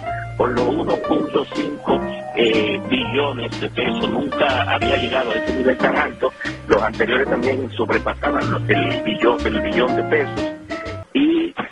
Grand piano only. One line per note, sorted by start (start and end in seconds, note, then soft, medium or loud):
0.03 0.07 E5 medium
0.03 0.85 F5 medium
0.56 0.85 F3 medium
0.56 0.86 A3 soft
0.56 0.86 C4 soft
0.56 0.86 D4 medium
0.87 1.05 D#5 medium
1.04 1.50 D5 medium
1.52 2.04 C5 medium
1.87 2.02 G3 medium
1.87 2.02 G#3 medium
1.87 2.03 C4 medium
1.87 2.03 F4 medium
2.01 2.48 D#5 medium
2.52 2.82 G3 medium
2.52 2.82 G#3 soft
2.52 2.82 C4 soft
2.52 2.83 D#4 medium
2.52 2.86 D5 medium
2.85 3.02 C5 medium
3.01 3.47 A#4 medium
3.84 3.98 D#2 medium
3.84 3.99 F3 medium
3.84 3.99 G3 medium
3.84 3.99 A#3 medium
3.84 3.99 F4 medium
3.99 4.31 C4 medium
3.99 4.30 C5 medium
4.32 4.79 D4 medium
4.32 4.78 D5 loud
4.82 5.28 F4 medium
4.82 5.27 F5 loud
5.31 5.77 D#4 medium
5.31 5.81 D#5 loud
5.79 5.94 F3 medium
5.79 5.94 G#3 medium
5.79 5.94 C4 medium
5.79 5.95 D4 medium
5.79 6.73 D5 medium
7.25 7.40 F3 medium
7.25 7.41 A#3 medium
7.25 7.41 B3 medium
7.25 7.41 D#4 medium
7.92 8.01 C4 medium
7.92 7.99 C5 medium
8.24 8.71 D4 medium
8.24 8.74 D5 medium
8.73 8.85 F4 medium
8.73 8.85 F5 medium
8.84 8.89 D5 medium
8.89 9.20 D#4 medium
8.89 9.23 D#5 medium
9.22 9.53 D4 medium
9.22 9.55 D5 medium
9.54 9.86 D#4 medium
9.54 9.85 D#5 medium
9.71 10.33 F3 medium
9.71 10.33 G#3 medium
9.71 10.33 C4 medium
9.71 10.33 C#4 medium
9.88 10.19 F4 medium
9.88 10.18 F5 medium
10.20 10.36 G4 medium
10.20 10.37 G5 medium
10.38 10.46 D#4 medium
10.38 10.45 D#5 medium
10.70 11.03 E4 medium
10.70 11.03 E5 medium